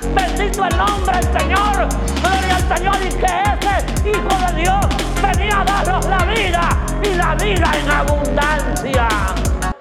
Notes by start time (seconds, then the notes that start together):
Already playing: F#1 C#3 F#3 A#3 C#4 F4 A#4
0.02 closed hi-hat
0.19 snare, closed hi-hat
0.28 snare
0.36 F#1, closed hi-hat
0.54 closed hi-hat
0.71 G#1 F#3 C#4 F#4, kick, closed hi-hat
0.88 snare, closed hi-hat
0.96 kick
1.05 closed hi-hat
1.14 snare
1.22 C#2, kick, closed hi-hat
1.39 F#3 C#4 F#4, closed hi-hat
1.56 G#1, snare, closed hi-hat
1.65 snare
1.74 closed hi-hat
1.91 closed hi-hat, reverse cymbal
2.08 C#2, closed hi-hat
2.17 snare
2.25 snare, closed hi-hat
2.34 snare
2.42 F#3 C#4 F#4, closed hi-hat
2.51 snare
2.59 F1 C3 F3 G#3 C4 F4, kick, closed hi-hat
2.77 closed hi-hat
2.91 G#4, snare, closed hi-hat
3.02 snare
3.11 F1 F5, closed hi-hat
3.28 closed hi-hat
3.45 F#1 F3 C4 F4, kick, closed hi-hat
3.62 snare, closed hi-hat
3.71 kick
3.79 closed hi-hat
3.88 snare
3.96 kick, closed hi-hat
4.14 F3 C4 F4, closed hi-hat
4.31 snare, closed hi-hat
4.39 snare
4.48 closed hi-hat
4.65 closed hi-hat
4.82 F1, kick, closed hi-hat
4.91 snare
4.99 snare, closed hi-hat
5.17 F3 C4 F4, snare, closed hi-hat
5.34 F1 D#4, kick, closed hi-hat
5.51 closed hi-hat
5.68 snare, closed hi-hat
5.77 snare
5.85 F1, closed hi-hat
6.02 F1, closed hi-hat
6.19 F3 C4 F4, kick, closed hi-hat
6.36 D#1, snare, closed hi-hat
6.45 kick
6.54 closed hi-hat
6.62 snare
6.71 kick, closed hi-hat
6.88 F1, closed hi-hat
7.05 snare, closed hi-hat
7.14 snare
7.22 closed hi-hat
7.39 closed hi-hat
7.56 kick, closed hi-hat
7.65 snare
7.74 snare, closed hi-hat
7.91 F3 C4 F4, snare, closed hi-hat
8.08 F#1 C#3 F#3 A#3 C#4 F#4, kick, closed hi-hat
8.20 A#4
8.25 closed hi-hat
8.42 snare, closed hi-hat
8.51 snare
8.59 F#1, closed hi-hat
8.76 closed hi-hat
8.94 G#1 F#3 C#4 F#4 F#5, kick, closed hi-hat
9.11 snare, closed hi-hat
9.19 kick
9.28 closed hi-hat
9.36 snare
9.45 kick, closed hi-hat
9.62 F#3 C#4 F#4, closed hi-hat